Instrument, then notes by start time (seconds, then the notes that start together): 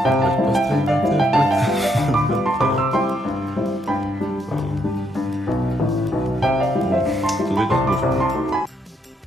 grand piano
0.05 C3 E5 G5
0.22 F5 A5
0.38 G3 C4 E4
0.55 E5 G5
0.71 G2
0.87 D5 F5
1.03 G3 C4 E4
1.20 E5 G5
1.33 G2 F5 A5
1.51 E5 G5
1.66 G3 B3 F4
1.82 D5 F5
1.97 D2
2.14 B5 D6
2.29 G3 B3 F4
2.46 A5 C6
2.60 C3 B5 D6
2.78 C6 E6
2.93 G3 C4 E4 G5 C6
3.25 G2
3.56 G3 C4 E4
3.88 G2 G5 B5
4.20 G3 D4 G4
4.51 D2
4.84 G3 D4 G4
5.15 G2
5.47 B1 B2
5.80 A1 A2
6.12 B1 B2
6.42 C3 E5 G5
6.60 D5 F5
6.75 G3 E4 G4
6.92 C5 E5
7.05 G2
7.24 A5 C6
7.39 G3 E4 G4
7.57 G5 B5
7.70 C2 C3 A5 C6
7.87 B5 D6
8.02 C2 C3
8.20 A5 C6
8.35 A3 D#4 F#4
8.52 G#5 B5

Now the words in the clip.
kādreiz pastrīdēties, bet. bet tā. Um, mm, Tūlītās būs man.